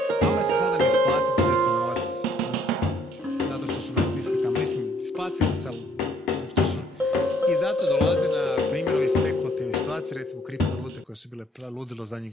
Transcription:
0.00 0.86 C#5 medium
0.00 0.46 D#5 medium
0.09 0.24 A#4 medium
0.09 0.49 A#4 medium
0.21 1.43 G#4 medium
0.21 0.53 G#4 medium
0.21 riq medium
0.21 frame drum medium
0.49 1.62 A#4 medium
0.49 0.81 A#4 loud
0.80 0.93 C5 medium
0.80 0.88 C5 loud
0.80 riq soft
0.80 frame drum medium
0.86 0.94 C#5 medium
0.93 1.99 C5 medium
0.93 1.39 C5 medium
1.08 riq soft
1.08 frame drum medium
1.38 2.73 F4 medium
1.38 2.50 F4 medium
1.38 riq medium
1.38 frame drum medium
1.53 riq soft
1.67 riq soft
1.96 riq soft
1.96 frame drum medium
2.24 riq medium
2.39 riq medium
2.54 riq medium
2.69 riq medium
2.82 riq medium
2.82 frame drum medium
3.11 riq soft
3.19 3.24 D#4 medium
3.24 3.40 C#4 medium
3.40 3.99 D#4 medium
3.40 riq soft
3.40 frame drum medium
3.69 riq soft
3.69 frame drum medium
3.97 4.27 F4 medium
3.97 riq medium
3.97 frame drum medium
4.26 5.15 G4 medium
4.55 riq medium
4.55 frame drum medium
4.71 riq soft
5.15 6.10 F4 medium
5.41 riq medium
5.41 frame drum loud
5.72 riq soft
5.99 riq medium
5.99 frame drum medium
6.28 riq soft
6.28 frame drum medium
6.57 riq medium
6.57 frame drum loud
7.00 7.15 C5 medium
7.13 7.44 C#5 medium
7.13 riq soft
7.13 frame drum medium
7.30 riq soft
7.43 7.80 C5 loud
7.79 7.88 C#5 medium
7.87 7.97 C5 medium
7.97 8.06 A#4 medium
8.01 riq medium
8.01 frame drum medium
8.07 8.16 C5 medium
8.16 8.38 A#4 loud
8.30 riq soft
8.39 8.45 A#4 medium
8.46 8.90 G#4 medium
8.58 riq medium
8.58 frame drum medium
8.87 9.03 G4 medium
8.87 riq soft
8.87 frame drum medium
9.02 10.59 F4 medium
9.15 riq medium
9.15 frame drum medium
9.74 riq medium
9.74 frame drum medium
9.88 riq soft
10.60 riq medium
10.60 frame drum medium
10.89 riq soft

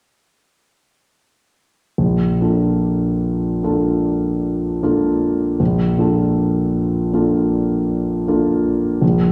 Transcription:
1.98 2.39 A#1 soft
2.41 3.60 A#3 soft
2.41 3.60 D4 soft
2.41 3.60 F4 soft
2.41 3.60 A4 soft
3.63 4.79 A#3 soft
3.63 4.79 D4 soft
3.63 4.79 F4 soft
3.63 4.80 A4 soft
4.83 5.56 A#3 soft
4.83 5.56 D4 soft
4.83 5.56 F4 soft
4.83 5.56 A4 soft
5.60 5.97 A#1 soft
5.98 7.09 A#3 soft
5.98 7.09 D4 soft
5.98 7.09 F4 soft
5.98 7.09 A4 soft
7.13 8.24 A#3 soft
7.13 8.24 D4 soft
7.13 8.24 F4 soft
7.13 8.24 A4 soft
8.28 8.99 A#3 soft
8.28 8.99 D4 soft
8.28 8.99 F4 soft
8.28 8.99 A4 soft
9.02 9.32 A#1 soft

